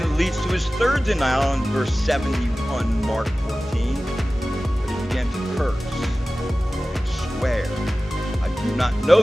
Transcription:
<<
  \new Staff \with { instrumentName = "Synth pluck" } { \time 4/4 \key aes \mixolydian \tempo 4 = 130 c'''8. c'''8. c'''8 c'''8 bes''16 r8 c'''16 ees'''8 | des'''8. des'''8. des'''8 des'''8 bes''16 r8 des'''16 ees'''8 | des'''8. des'''8. des'''8 des'''8 bes''16 r8 des'''16 ees'''8 | des'''8. des'''8. des'''8 des'''8 c'''16 r8 des'''16 ees'''8 |
c'''8. c'''8. c'''8 c'''8 bes''16 r8 c'''16 ees'''8 | }
  \new Staff \with { instrumentName = "String section" } { \time 4/4 \key aes \mixolydian <aes ges' c''>1 | <des ees'>1 | <aes bes ges'>1 | <ees des' ges'>1 |
<aes c''>1 | }
  \new Staff \with { instrumentName = "Supersaw synth" } { \time 4/4 \key aes \mixolydian <ees aes c' ges'>8. <ees aes c' ges' c''>8. <ees aes c' ges' c''>8 <ees aes c' ges' c''>8 <ees aes c' ges' bes'>16 r8 <ees aes c' ges' c''>16 <ees aes c' ges' ees''>8 | <ees aes des' aes' des''>8. <ees aes des' aes' des''>8. <ees aes des' aes' des''>8 <ees aes des' aes' des''>8 <ees aes des' aes' bes'>16 r8 <ees aes des' aes' des''>16 <ees aes des' aes' ees''>8 | <bes aes'>8. <ges bes des' aes' des''>8. <ges bes des' aes' des''>8 <ges bes des' aes' des''>8 <ges bes des' aes' bes'>16 r8 <ges bes des' aes' des''>16 <ges bes des' aes' ees''>8 | <ees bes des' ges' des''>8. <ees bes des' ges' des''>8. <ees bes des' ges' des''>8 <ees bes des' ges' des''>8 <ees bes des' ges' c''>16 r8 <ees bes des' ges' des''>16 <ees bes des' ges' ees''>8 |
<ees aes c' ges' c''>8. <ees aes c' ges' c''>8. <ees aes c' ges' c''>8 <ees aes c' ges' c''>8 <ees aes c' ges' bes'>16 r8 <ees aes c' ges' c''>16 <ees aes c' ges' ees''>8 | }
  \new Staff \with { instrumentName = "Analog synth bass" } { \clef bass \time 4/4 \key aes \mixolydian aes,,8. aes,,8. aes,,8 aes,,8 aes,,8. aes,16 aes,8 | des,8. des,8. des,8 des,8 des,8. des,16 des,8 | ges,,8. ges,,8. ges,,8 ges,,8 ges,,8. ges,,16 ges,8 | ees,,8. ees,,8. ees,,8 ees,,8 ees,,8. ees,16 ees,,8 |
aes,,8. aes,,8. aes,,8 aes,,8 aes,,8. aes,16 aes,8 | }
  \new DrumStaff \with { instrumentName = "Drums" } \drummode { \time 4/4 <hh bd>16 hh16 hho16 <hc hh>16 <hc hh bd>16 hh16 hho16 hh16 <hh bd>16 hh16 hho16 hh16 <hc hh bd>16 hh16 hho16 hh16 | <hh bd>16 hh16 hho16 hh16 <hc hh bd>16 hh16 hho16 hh16 <hh bd>16 hh16 hho16 hh16 <hc hh bd>16 hh16 hho16 hho16 | <hh bd>16 hh16 hho16 <hc hh>16 <hc hh bd>16 hh16 hho16 hh16 <hh bd>16 hh16 hho16 hho16 <hc hh bd>16 hh16 hho16 hh16 | <hh bd cymr>16 hh16 <hho cymr>16 hh16 <hc hh bd cymr>16 hh16 <hho cymr>16 hh16 <hh bd cymr>16 hh16 <hho cymr>16 hh16 <hc hh bd cymr>16 hh16 <hho cymr>16 hho16 |
<hh bd cymr>16 hh16 <hho cymr>16 <hc hh>16 <hc hh bd cymr>16 hh16 <hho cymr>16 hh16 <hh bd cymr>16 hh16 <hho cymr>16 hh16 <hc hh bd cymr>16 hh16 <hho cymr>16 hh16 | }
>>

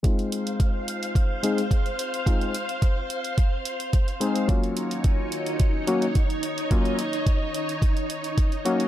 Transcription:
<<
  \new Staff \with { instrumentName = "String machine" } { \time 4/4 \key aes \mixolydian \tempo 4 = 108 <c'' f''>1~ | <c'' f''>1 | <ees' des''>1~ | <ees' des''>1 | }
  \new Staff \with { instrumentName = "Electric grand piano" } { \time 4/4 \key aes \mixolydian <aes c' ees' f'>2~ <aes c' ees' f'>8 <aes c' ees' aes'>8 r4 | <aes c' ees' f'>8 r2. <aes c' ees' aes'>8 | <ges bes des' f'>2~ <ges bes des' f'>8 <ges bes des' ges'>8 r4 | <ges bes des' f'>8 r2. <ges bes des' ges'>8 | }
  \new DrumStaff \with { instrumentName = "Drums" } \drummode { \time 4/4 <hh bd>16 hh16 hh16 hh16 <hh bd>8 hh16 hh16 <hh bd>8 hh16 hh16 <hh bd>16 hh16 hh16 hh16 | <hh bd>16 hh16 hh16 hh16 <hh bd>8 hh16 hh16 <hh bd>8 hh16 hh16 <hh bd>16 hh16 hh16 hh16 | <hh bd>16 hh16 hh16 hh16 <hh bd>8 hh16 hh16 <hh bd>8 hh16 hh16 <hh bd>16 hh16 hh16 hh16 | <hh bd>16 hh16 hh16 hh16 <hh bd>8 hh16 hh16 <hh bd>16 hh16 hh16 hh16 <hh bd>16 hh16 hh16 hh16 | }
>>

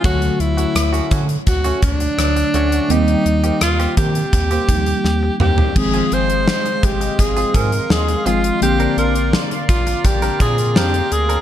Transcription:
<<
  \new Staff \with { instrumentName = "Analog synth pad" } { \time 4/4 \key aes \lydian \tempo 4 = 84 << { r1 | r1 | <f'' c'''>1~ | <f'' c'''>1 | } \\ { r1 | r1 | <aes ees''>1 | <bes' d''>1 | } >> }
  \new Staff \with { instrumentName = "Alto saxophone" } { \time 4/4 \key aes \lydian fis'8 e'4 r8 fis'8 d'4. | ees'4 f'8 g'2 g'8 | aes'8 c''4 g'8 aes'8 bes'8 aes'8 f'8 | g'8 bes'8 r8 f'8 g'8 aes'8 g'8 aes'8 | }
  \new Staff \with { instrumentName = "Clean electric guitar" } { \time 4/4 \key aes \lydian <a cis' fis'>8 r16 <a cis' fis'>16 r16 <a cis' fis'>16 <a cis' fis'>16 r8 <a cis' fis'>16 r4 <a cis' fis'>16 <a cis' fis'>16 | <bes c' g'>8 r16 <bes c' g'>16 r16 <bes c' g'>16 <bes c' g'>16 r8 <bes c' g'>16 r4 <bes c' g'>16 <bes c' g'>16 | r16 <c' f' aes'>16 <c' f' aes'>16 r4. <c' f' aes'>16 <c' f' aes'>16 r8. <c' f' aes'>16 r16 | r16 <c' d' bes'>16 <c' d' bes'>16 r4. <c' d' bes'>16 <c' d' bes'>16 r16 <c' d' bes'>16 r8 <c' d' bes'>16 | }
  \new Staff \with { instrumentName = "FM electric piano" } { \clef bass \time 4/4 \key aes \lydian <d fis a cis''>2. <d fis a cis''>4 | <ees ges g bes c'>2~ <ees ges g bes c'>8 <ees f g bes ees'>4. | <ees f aes c'>2.~ <ees f aes c'>8 <ees f aes c'>8 | <d f bes c'>1 | }
  \new Staff \with { instrumentName = "Analog synth bass" } { \clef bass \time 4/4 \key aes \lydian d,8 d,8 d,8 d8 d,8 d,8 d,8 d,8 | ees,8 ees,8 ees,8 ees8 ees,8 ees,8 ees,8 ees,8 | aes,,8 aes,,8. r16 aes,,8 aes,,8 aes,8 ees,8 aes,,8 | bes,,8 bes,,8. r16 bes,,8 bes,,8 bes,8 f,8 d,8 | }
  \new DrumStaff \with { instrumentName = "Drums" } \drummode { \time 4/4 <hh bd>16 hh16 hh16 hh16 <hh ss>16 hh16 <hh bd>16 hh16 <hh bd>16 hh16 <hh bd>16 hh16 <hh ss>16 hh16 hh16 hh16 | hh16 hh16 hh16 hh16 <hh ss>16 hh16 <hh bd>16 hh16 <hh bd>16 hh16 <hh bd>16 hh16 sn8 toml16 tomfh16 | <cymc bd>16 hh16 hh16 hh16 sn16 hh16 <hh bd>16 hh16 <hh bd>16 hh16 <hh bd>16 hh16 sn16 hh16 hh16 hh16 | hh16 hh16 hh16 hh16 sn16 hh16 <hh bd>16 hh16 <hh bd>16 hh16 <hh bd>16 hh16 sn16 hh16 hh16 hh16 | }
>>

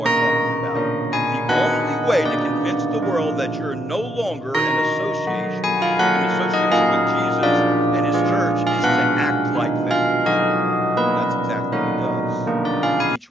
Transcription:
\new Staff \with { instrumentName = "Church bells" } { \time 3/4 \key ees \minor \tempo 4 = 82 << { bes''4. aes''8 fis''4 | d''2~ d''8 r8 | bes''4. aes''16 f''16 ges''8. ees''16 | f''4 d''4.~ d''16 f''16 |
fis''4. f''8 dis''4 | ces''4 bes'4~ bes'16 d''16 f''16 aes''16 | } \\ { bes4 <d' bes'>4 <b dis' dis''>4 | bes4 f'2 | ees'4 ges'4 <ges' bes'>4 | bes4 f'4 <f' aes'>4 |
b4 dis'4 <dis' fis'>4 | bes4 <ees' ges'>4 <bes d' f'>4 | } >> }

